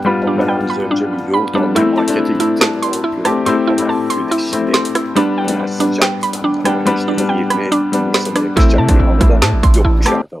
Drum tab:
HH |----------------|x--x--x-x-xx--x-|x--x--x-x-x--xx-|x--x--x-x-xx--x-|
SD |----------------|--------o-----r-|------------o-r-|--------o-----r-|
BD |----------------|----------------|----------------|----------------|

HH |x--x--x-x-x--xx-|x--x--x-x-xx--x-|
SD |------r-----o-r-|--------o-----r-|
BD |----------------|o--o--o---o-----|